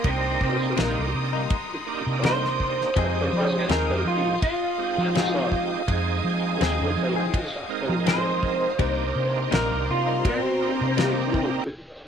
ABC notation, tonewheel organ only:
X:1
M:4/4
L:1/8
Q:"Swing 16ths" 1/4=82
K:Cm
V:1 name="Tonewheel organ"
[B,DEG]4 z [B,DEG]3 | [A,CEG]4 z [A,CEG]3 | [A,CEA]4 z [A,CEB]3 | [B,DEG]4 z [B,DEG]3 |]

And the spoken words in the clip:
مثلا كنت كتاب التلخيص باختصار اسمه تلخيص أحكام الجنائز يعني ليكنو كنت